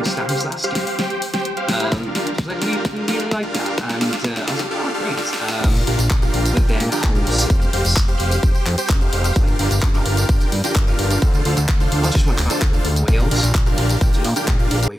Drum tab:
CC |------------------------------------------------|------------------------------------------------|------------------------------------------------|x-----------------------------------------------|
RD |------------------------------------------------|------------------------------------------------|------------------------------------------------|------------------------------------------------|
HH |x--x--o--x--x--x--o--o--x--x--o--x--x--x--o--x--|x--x--o--x--x--x--o--x--x--x--o--x--x--x--o--x--|x--x--o--x--x--x--o--o--------------------------|x--x--o--x--x--x--o--x--x--x--o--x--x--x--o--x--|
TB |------------------------------------------------|------------------------------------------------|------------------------------------------------|x--x-----x--x--x-----x--x--x-----x--x--x-----x--|
CP |------------------------------------------------|------------------------------------------------|------------------------------------------------|------------x-----------------------x-----------|
SD |o-----------------o-----o--------o--------o-----|o-----o-----o-----o-----o-----o-----o-----o-----|o--o--o--o--o--o--o--o--------------o---o---o---|------------------------------------------------|
BD |------------------------------------------------|o-----------o-----------o-----------o-----------|o-----------o-----------------------------------|o-----------o-----------o-----------o-----------|

CC |------------------------------------------------|------------------------------------------------|------------------------------------------------|------------------------------------------------|
RD |------------------------------------------------|------------------------------------------------|------------------------------------------------|------x-----------x-----------x-----------x-----|
HH |x--x--o--x--x--x--o--o--x--x--o--x--x--x--o--x--|x--x--o--x--x--x--o--x--x--x--o--x--x--x--o--x--|x--x--o--x--x--x--o--o--x--x--o--x--x--x--o--x--|x--x--o--x--x--x--o--x--x--x--o--x--x--x--o--x--|
TB |x--x-----x--x--x-----x--x--x-----x--x--x-----x--|x--x-----x--x--x-----x--x--x-----x--x--x-----x--|x--x-----x--x--x-----x--x--x-----x-----x-----x--|x--x-----x--x--x-----x--x--x-----x--x--x-----x--|
CP |------------x-----------------x-----x-----------|------------x-----------------------x-----------|------------x-----------------x-----x-----------|------------x-----------------------x-----------|
SD |------------------------------------------------|------------------------------------------------|------------------------------------------------|------------------------------------------------|
BD |o-----------o-----------o-----------o-----------|o-----------o-----------o-----------o-----------|o-----------o-----------o-----------o-----------|o-----------o-----------o-----------o-----------|